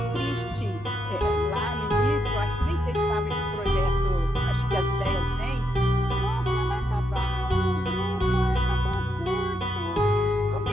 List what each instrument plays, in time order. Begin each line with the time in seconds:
Already playing: upright bass A#1
0.16 harpsichord F4
0.51 upright bass G#1
0.85 harpsichord B3
1.21 upright bass D#2, harpsichord G#4
1.56 harpsichord B3
1.91 upright bass G#1, harpsichord G#4
2.25 harpsichord B3
2.61 upright bass D#2
2.95 harpsichord G#4
3.30 harpsichord B3
3.66 upright bass E1, harpsichord G4
4.35 upright bass B1, harpsichord B3
4.71 harpsichord G4
5.05 upright bass E1, harpsichord B3
5.75 upright bass B1, harpsichord G4
6.11 harpsichord B3
6.46 harpsichord F#4
6.81 upright bass B1
7.16 harpsichord B3
7.51 upright bass F#2, harpsichord F#4
7.86 harpsichord B3
8.21 upright bass B1, harpsichord F#4
8.56 harpsichord B3
8.91 upright bass F#2
9.26 harpsichord F#4
9.61 harpsichord B3
9.96 upright bass G#1, harpsichord G#4
10.66 upright bass D#2, harpsichord B3